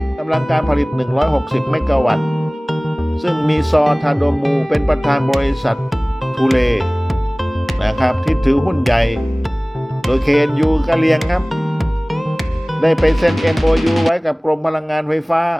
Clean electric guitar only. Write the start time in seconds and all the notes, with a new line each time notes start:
Already playing: G4
0.33 B4
1.22 A4
1.51 C5
2.10 A#4
2.69 A#4
3.27 A4
3.86 G4
4.45 G4
5.04 B4
5.92 A4
6.22 C5
6.37 C5
6.81 A4
7.39 C5
7.98 C5
9.45 A4
10.04 C5
10.34 B4
10.49 A4
10.92 C5
11.51 A#4
12.10 C5
12.69 B4